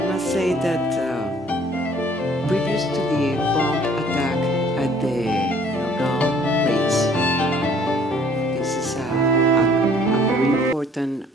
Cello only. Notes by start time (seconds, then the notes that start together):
Already playing: D4
0.50 E4
1.48 A3
2.43 F3
4.30 F3
4.78 A3
5.02 G3
5.15 F3
5.26 A3
5.74 G3
6.21 F3
6.68 A3
7.15 C3
7.62 B2
8.10 E3
9.09 E4
9.83 G3
10.05 A3
10.28 B3
10.53 C4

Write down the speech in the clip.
must say that uh, previous to the bomb attack at the Nogal place, this is a, a, a very important